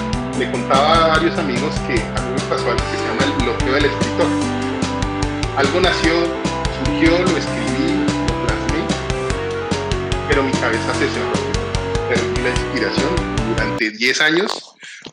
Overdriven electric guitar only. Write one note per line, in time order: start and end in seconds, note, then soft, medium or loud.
0.00 0.13 C3 medium
0.00 0.13 G3 medium
0.00 0.12 A3 medium
0.00 0.11 E4 medium
0.12 0.32 G3 soft
0.12 0.33 A3 soft
0.12 0.33 E4 medium
0.32 0.54 C3 medium
0.32 0.54 G3 soft
0.32 0.53 A3 medium
0.32 0.52 E4 medium
0.53 0.74 G3 soft
0.53 0.74 A3 soft
0.53 0.74 E4 medium
0.75 0.95 C3 medium
0.75 0.95 G3 medium
0.75 0.94 A3 medium
0.75 0.93 E4 medium
0.94 1.14 G3 soft
0.94 1.14 A3 soft
0.94 1.15 E4 medium
1.15 1.36 C3 medium
1.15 1.36 G3 medium
1.15 1.35 A3 medium
1.15 1.34 E4 medium
1.35 1.55 G3 soft
1.35 1.55 A3 soft
1.35 1.56 E4 soft
1.56 1.76 C3 medium
1.56 1.77 G3 medium
1.56 1.76 A3 medium
1.56 1.75 E4 medium
1.76 1.96 G3 soft
1.76 1.96 A3 soft
1.76 1.97 E4 medium
1.96 2.17 C3 medium
1.96 2.17 G3 medium
1.96 2.16 A3 medium
1.96 2.15 E4 medium
2.16 2.37 G3 soft
2.16 2.37 A3 soft
2.16 2.37 E4 medium
2.38 2.58 C3 medium
2.38 2.58 G3 medium
2.38 2.58 A3 medium
2.38 2.57 E4 medium
2.58 2.77 G3 soft
2.58 2.78 A3 soft
2.58 2.78 E4 medium
2.78 2.99 G3 medium
2.78 2.99 A3 medium
2.78 2.99 D4 medium
2.78 2.98 G4 loud
2.99 3.19 A3 soft
2.99 3.20 D4 medium
2.99 3.19 G4 soft
3.19 3.40 G3 medium
3.19 3.40 A3 medium
3.19 3.39 D4 medium
3.19 3.38 G4 medium
3.40 3.59 A3 soft
3.40 3.60 D4 medium
3.40 3.60 G4 medium
3.60 3.80 G3 medium
3.60 3.81 A3 medium
3.60 3.80 D4 medium
3.60 3.79 G4 medium
3.80 4.00 A3 soft
3.80 4.01 D4 medium
3.80 4.01 G4 medium
4.00 4.21 G3 medium
4.00 4.21 A3 medium
4.00 4.21 D4 medium
4.00 4.20 G4 medium
4.21 4.42 A3 soft
4.21 4.42 D4 medium
4.21 4.41 G4 medium
4.42 4.62 G3 medium
4.42 4.63 A3 medium
4.42 4.62 D4 medium
4.42 4.60 G4 medium
4.62 4.82 A3 soft
4.62 4.83 D4 medium
4.62 4.82 G4 medium
4.82 5.03 G3 medium
4.82 5.03 A3 medium
4.82 5.02 D4 medium
4.82 5.01 G4 medium
5.02 5.22 A3 medium
5.02 5.22 D4 medium
5.02 5.23 G4 medium
5.22 5.43 G3 medium
5.22 5.43 A3 medium
5.22 5.42 D4 medium
5.22 5.41 G4 medium
5.42 5.62 A3 soft
5.42 5.63 D4 medium
5.42 5.63 G4 medium
5.62 5.83 G3 medium
5.62 5.84 A3 medium
5.62 5.83 D4 medium
5.62 5.82 G4 medium
5.83 6.03 G3 medium
5.83 6.03 C4 medium
5.83 6.03 E4 medium
6.03 6.24 C3 medium
6.03 6.24 G3 medium
6.03 6.23 C4 medium
6.03 6.22 E4 medium
6.23 6.43 G3 soft
6.23 6.44 C4 medium
6.23 6.44 E4 medium
6.44 6.65 C3 medium
6.44 6.65 G3 medium
6.44 6.64 C4 medium
6.44 6.63 E4 medium
6.64 6.84 G3 soft
6.64 6.85 C4 medium
6.64 6.85 E4 medium
6.85 7.06 C3 medium
6.85 7.05 G3 medium
6.85 7.05 C4 medium
6.85 7.03 E4 loud
7.05 7.25 G3 soft
7.05 7.26 C4 medium
7.05 7.26 E4 medium
7.25 7.46 C3 medium
7.25 7.46 G3 medium
7.25 7.46 C4 medium
7.25 7.45 E4 medium
7.46 7.65 G3 medium
7.46 7.66 C4 soft
7.46 7.66 E4 medium
7.66 7.87 C3 medium
7.66 7.87 G3 medium
7.66 7.87 C4 loud
7.66 7.85 E4 medium
7.87 8.07 G3 soft
7.87 8.07 C4 soft
7.87 8.07 E4 medium
8.07 8.28 C3 medium
8.07 8.28 G3 medium
8.07 8.28 C4 medium
8.07 8.26 E4 medium
8.27 8.47 G3 soft
8.27 8.48 C4 soft
8.27 8.48 E4 medium
8.48 8.69 C3 medium
8.48 8.69 G3 medium
8.48 8.68 C4 medium
8.48 8.67 E4 medium
8.68 8.89 G3 medium
8.68 8.89 C4 medium
8.68 8.89 E4 medium
8.89 9.10 C3 medium
8.89 9.10 G3 medium
8.89 9.09 C4 medium
8.89 9.08 E4 medium
9.09 9.30 G3 soft
9.09 9.30 C4 medium
9.09 9.30 E4 medium
9.30 9.50 F#2 medium
9.30 9.51 C#3 medium
9.30 9.51 E3 medium
9.30 9.50 A#3 loud
9.30 9.49 E4 medium
9.50 9.70 E3 soft
9.50 9.70 A#3 soft
9.50 9.71 E4 medium
9.70 9.91 C#3 medium
9.70 9.91 E3 medium
9.70 9.91 A#3 medium
9.70 9.89 E4 medium
9.91 10.11 E3 soft
9.91 10.11 A#3 medium
9.91 10.11 E4 medium
10.11 10.32 F#2 medium
10.11 10.32 C#3 medium
10.11 10.32 E3 medium
10.11 10.31 A#3 medium
10.11 10.30 E4 medium
10.31 10.52 E3 soft
10.31 10.53 A#3 soft
10.31 10.52 E4 medium
10.52 10.73 C#3 medium
10.52 10.73 E3 medium
10.52 10.72 A#3 medium
10.52 10.71 E4 medium
10.72 10.92 E3 soft
10.72 10.93 A#3 soft
10.72 10.93 E4 medium
10.93 11.13 F#2 medium
10.93 11.13 C#3 medium
10.93 11.14 E3 medium
10.93 11.13 A#3 medium
10.93 11.12 E4 loud
11.13 11.32 E3 soft
11.13 11.33 A#3 medium
11.13 11.34 E4 medium
11.33 11.54 C#3 medium
11.33 11.54 E3 medium
11.33 11.53 A#3 medium
11.33 11.52 E4 medium
11.53 11.73 E3 medium
11.53 11.74 A#3 medium
11.53 11.74 E4 medium
11.73 11.94 F#2 medium
11.73 11.95 C#3 medium
11.73 11.95 E3 medium
11.73 11.94 A#3 medium
11.73 11.93 E4 medium
11.94 12.13 E3 soft
11.94 12.14 A#3 medium
11.94 12.15 E4 medium
12.14 12.35 C#3 medium
12.14 12.35 E3 medium
12.14 12.36 A#3 medium
12.14 12.34 E4 medium
12.35 12.55 F#3 medium
12.35 12.55 B3 medium
12.35 12.56 D4 medium
12.56 12.76 B2 medium
12.56 12.76 F#3 medium
12.56 12.75 B3 loud
12.56 12.74 D4 loud
12.75 12.95 F#3 soft
12.75 12.95 B3 soft
12.75 12.96 D4 medium
12.95 13.16 B2 medium
12.95 13.17 F#3 medium
12.95 13.16 B3 medium
12.95 13.15 D4 medium
13.16 13.36 F#3 medium
13.16 13.36 B3 medium
13.16 13.37 D4 medium
13.37 13.58 B2 medium
13.37 13.58 F#3 medium
13.37 13.57 B3 medium
13.37 13.56 D4 loud
13.57 13.77 F#3 medium
13.57 13.77 B3 medium
13.57 13.78 D4 medium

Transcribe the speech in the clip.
le contaba a varios amigos que a mí me pasó algo que se llama el bloqueo del escritor. Algo nació, surgió, lo escribí, lo plasmé, pero mi cabeza se cerró, yo perdí la inspiración y durante 10 años